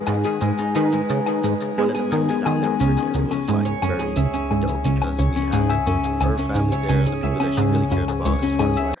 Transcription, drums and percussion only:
0.07 low woodblock medium
0.07 shaker medium
0.24 shaker soft
0.41 shaker medium
0.58 shaker soft
0.75 low woodblock soft
0.75 shaker medium
0.92 shaker soft
1.09 shaker medium
1.26 low woodblock medium
1.26 shaker soft
1.43 shaker medium
1.61 shaker soft
1.95 low woodblock soft
1.95 shaker soft
2.12 shaker medium
2.29 shaker soft
2.46 low woodblock medium
2.46 shaker medium
2.63 shaker soft
2.80 shaker medium
2.97 shaker soft
3.14 shaker medium
3.31 low woodblock soft
3.31 shaker soft
3.48 shaker medium
3.65 shaker soft
3.82 low woodblock medium
3.82 shaker medium
3.99 shaker soft
4.16 shaker medium
4.33 shaker soft
4.51 low woodblock soft
4.68 shaker soft
4.85 shaker medium
5.02 low woodblock medium
5.02 shaker soft
5.19 shaker medium
5.36 shaker soft
5.53 shaker medium
5.70 low woodblock soft
5.70 shaker soft
5.87 shaker medium
6.04 shaker soft
6.21 low woodblock medium
6.21 shaker medium
6.38 shaker soft
6.55 shaker medium
6.72 shaker soft
6.89 low woodblock soft
6.89 shaker medium
7.06 shaker soft
7.40 low woodblock medium
7.40 shaker soft
7.57 shaker medium
7.74 shaker soft
7.91 shaker medium
8.08 low woodblock soft
8.08 shaker soft
8.25 shaker medium
8.42 shaker soft
8.59 low woodblock medium
8.59 shaker medium
8.77 shaker soft

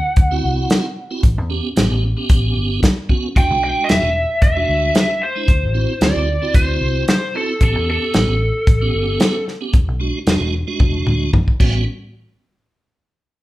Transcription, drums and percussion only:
0.16 kick loud
0.16 closed hi-hat medium
0.70 snare loud
0.70 closed hi-hat medium
1.23 kick medium
1.23 closed hi-hat medium
1.77 snare loud
1.77 closed hi-hat medium
2.29 kick loud
2.29 closed hi-hat medium
2.83 kick medium
2.83 snare loud
2.83 closed hi-hat medium
3.09 kick medium
3.36 kick medium
3.36 closed hi-hat medium
3.89 snare loud
3.89 closed hi-hat medium
4.42 kick loud
4.42 closed hi-hat medium
4.95 snare loud
4.95 closed hi-hat medium
5.48 kick medium
5.48 closed hi-hat medium
6.01 snare loud
6.01 closed hi-hat medium
6.54 kick loud
6.54 closed hi-hat medium
7.08 snare loud
7.08 closed hi-hat medium
7.61 kick medium
7.61 closed hi-hat medium
8.14 snare loud
8.14 closed hi-hat medium
8.67 kick loud
8.67 closed hi-hat medium
9.20 snare loud
9.20 closed hi-hat medium
9.48 snare soft
9.73 kick loud
9.73 closed hi-hat medium
10.27 snare loud
10.27 closed hi-hat medium
10.80 kick loud
10.80 high tom medium
11.07 mid tom medium
11.33 kick medium
11.33 mid tom medium
11.48 kick medium
11.60 kick medium
11.60 crash medium

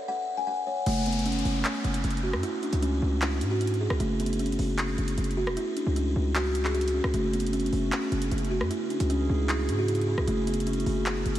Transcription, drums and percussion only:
0.86 closed hi-hat medium
0.86 crash loud
1.06 closed hi-hat medium
1.12 closed hi-hat medium
1.19 closed hi-hat medium
1.26 closed hi-hat medium
1.32 closed hi-hat medium
1.39 closed hi-hat soft
1.45 open hi-hat medium
1.65 clap loud
1.65 closed hi-hat medium
1.84 closed hi-hat medium
1.94 closed hi-hat medium
2.04 closed hi-hat medium
2.10 closed hi-hat medium
2.17 closed hi-hat soft
2.33 cross-stick medium
2.43 closed hi-hat medium
2.63 closed hi-hat soft
2.73 closed hi-hat medium
2.82 closed hi-hat medium
3.22 clap loud
3.22 closed hi-hat medium
3.41 closed hi-hat medium
3.61 closed hi-hat medium
3.67 closed hi-hat medium
3.74 closed hi-hat soft
3.90 cross-stick loud
4.00 closed hi-hat medium
4.20 closed hi-hat medium
4.26 closed hi-hat medium
4.33 closed hi-hat medium
4.39 closed hi-hat medium
4.46 closed hi-hat medium
4.52 closed hi-hat soft
4.59 open hi-hat medium
4.78 clap loud
4.78 closed hi-hat medium
4.98 closed hi-hat medium
5.08 closed hi-hat loud
5.18 closed hi-hat medium
5.24 closed hi-hat medium
5.31 closed hi-hat soft
5.47 cross-stick loud
5.57 closed hi-hat medium
5.77 closed hi-hat medium
5.96 closed hi-hat medium
6.35 clap loud
6.35 closed hi-hat medium
6.55 closed hi-hat medium
6.65 clap medium
6.75 closed hi-hat soft
6.81 closed hi-hat medium
6.88 closed hi-hat medium
7.04 cross-stick medium
7.14 closed hi-hat medium
7.33 closed hi-hat medium
7.40 closed hi-hat medium
7.47 closed hi-hat medium
7.53 closed hi-hat medium
7.60 closed hi-hat medium
7.66 closed hi-hat soft
7.73 open hi-hat medium
7.92 clap loud
7.92 closed hi-hat medium
8.12 closed hi-hat medium
8.22 closed hi-hat medium
8.31 closed hi-hat medium
8.38 closed hi-hat medium
8.45 closed hi-hat soft
8.61 cross-stick medium
8.71 closed hi-hat medium
8.90 closed hi-hat medium
9.00 closed hi-hat medium
9.10 closed hi-hat medium
9.49 clap loud
9.49 closed hi-hat medium
9.69 closed hi-hat medium
9.88 closed hi-hat medium
9.95 closed hi-hat medium
10.01 closed hi-hat soft
10.18 cross-stick medium
10.28 closed hi-hat medium
10.47 closed hi-hat medium
10.54 closed hi-hat medium
10.60 closed hi-hat medium
10.67 closed hi-hat medium
10.73 closed hi-hat medium
10.80 closed hi-hat soft
10.86 open hi-hat medium
11.06 clap loud
11.06 closed hi-hat medium
11.26 closed hi-hat medium
11.35 closed hi-hat loud

